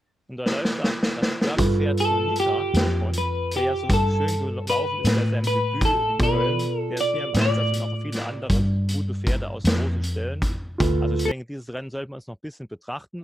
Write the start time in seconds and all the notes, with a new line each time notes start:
0.46 snare
0.65 snare
0.84 snare
1.03 snare
1.22 snare
1.41 snare
1.57 G2 F4 A4 B4, kick, closed hi-hat
1.97 A4, closed hi-hat
2.36 closed hi-hat
2.40 G4
2.74 F2, snare, closed hi-hat
3.13 closed hi-hat
3.18 B4
3.51 closed hi-hat
3.56 G4
3.89 G2, kick, closed hi-hat
3.93 A4
4.28 closed hi-hat
4.67 B4, closed hi-hat
5.04 A2, snare, closed hi-hat
5.44 B4, closed hi-hat
5.81 kick, closed hi-hat
5.85 A4
6.19 B2 F4 A4 B4 D5, kick, closed hi-hat
6.59 closed hi-hat
6.80 A4
6.97 D5, closed hi-hat
7.34 A2, snare, closed hi-hat
7.41 D5
7.73 closed hi-hat
8.12 snare, closed hi-hat
8.50 G2, kick, closed hi-hat
8.88 closed hi-hat
9.27 kick, closed hi-hat
9.64 F2, snare, closed hi-hat
10.03 closed hi-hat
10.42 kick, closed hi-hat
10.78 D2 F4 A4 B4, kick, closed hi-hat
11.19 closed hi-hat
11.25 A4